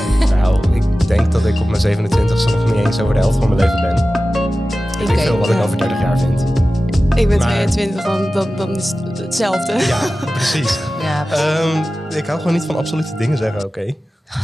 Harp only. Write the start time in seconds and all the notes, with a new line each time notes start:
Already playing: G#2 F3 G#3 C4 F4
0.27 F4
0.64 F3
1.37 G#3 C4 F4
2.11 A#2
2.49 G#3
2.85 G#3 C#4 F4
3.23 F4
3.59 F3
4.34 G#3 C#4 F4
5.09 A#2
5.45 G#3
5.83 G#3 C#4 F4
6.19 F4
6.57 F3
7.31 G#3 C#4 F4
8.05 G#2
8.43 G#3 C4 F4
10.27 G#3 F4
11.01 G#2
11.39 G#3 C4 F4
13.24 G#3 C4 F4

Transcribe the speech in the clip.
nou, ik denk dat ik op mijn 27e nog niet eens over de helft van mijn leven ben. Weet ik veel wat ik over 30 jaar vind. Ik ben Maar- 22, dan, dan, dan is het hetzelfde. Ja, precies. Ja, Ehm, ik hou gewoon niet van absolute dingen zeggen, oké.